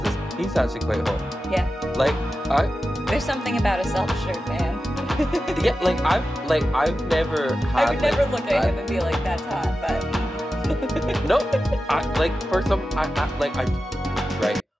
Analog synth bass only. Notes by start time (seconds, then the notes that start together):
0.06 G#1
0.18 G#1
0.43 G#1
0.56 D#2
0.81 D#2
0.94 D#2
1.06 C#2
1.19 C#2
1.44 C#2
1.57 D#1
1.82 D#1
1.95 D#1
2.07 A#1
2.20 A#1
2.45 A#1
2.58 G#1
2.83 G#1
2.95 G#1
3.08 G#1
3.21 G#1
3.46 G#2
3.59 G#1
3.84 G#1
3.96 F#1
4.09 G#1
4.22 G#1
4.47 G#1
4.59 B1
4.85 F#1
4.97 F#1
5.10 F#1
5.22 F#1
5.48 F#1
5.60 B1
5.85 B1
5.98 B1
6.11 B1
6.23 B1
6.48 B1
6.61 G#1
6.86 G#1
6.99 G#1
7.12 G#1
7.24 G#1
7.49 G#2
7.62 G#1
7.87 G#1
8.00 F#1
8.12 G#1
8.25 G#1
8.50 G#1
8.63 D#2
8.88 D#2
9.01 D#2
9.13 C#2
9.26 C#2
9.51 C#2
9.64 D#1
9.89 D#1
10.01 D#1
10.14 A#1
10.26 A#1
10.52 A#1
10.64 G#1
10.89 G#1
11.02 G#1
11.15 G#1
11.27 G#1
11.53 G#2
11.65 G#1
11.90 G#1
12.03 F#1
12.16 G#1
12.28 G#1
12.53 G#1
12.66 B1
12.91 F#1
13.04 F#1
13.17 F#1
13.29 F#1
13.54 F#1
13.67 F#1
13.92 F#1
14.05 F#1
14.17 F#1
14.30 F#1
14.55 F#1